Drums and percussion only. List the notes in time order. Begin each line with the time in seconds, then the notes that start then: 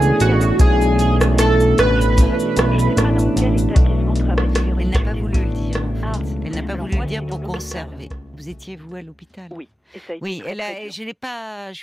0.02 shaker
0.20 closed hi-hat, shaker
0.41 shaker
0.59 kick, closed hi-hat, shaker
0.81 shaker
0.99 closed hi-hat, shaker
1.21 cross-stick, shaker
1.38 cross-stick, closed hi-hat, shaker
1.60 shaker
1.78 cross-stick, closed hi-hat, shaker
2.01 shaker
2.18 kick, closed hi-hat, shaker
2.40 shaker
2.56 cross-stick, closed hi-hat, shaker
2.79 shaker
2.97 cross-stick, closed hi-hat, shaker
3.19 shaker
3.37 closed hi-hat, shaker
3.58 shaker
3.76 kick, closed hi-hat
4.16 closed hi-hat
4.38 cross-stick
4.55 cross-stick, closed hi-hat
4.94 kick, cross-stick, closed hi-hat
5.34 kick, closed hi-hat
5.73 cross-stick, closed hi-hat
6.14 closed hi-hat
6.53 closed hi-hat
6.92 kick, closed hi-hat
7.31 closed hi-hat
7.54 cross-stick
7.71 cross-stick, closed hi-hat
8.10 kick, cross-stick, closed hi-hat
8.50 kick, closed hi-hat
8.89 cross-stick, closed hi-hat
9.30 snare, closed hi-hat
9.69 closed hi-hat, mid tom
9.91 floor tom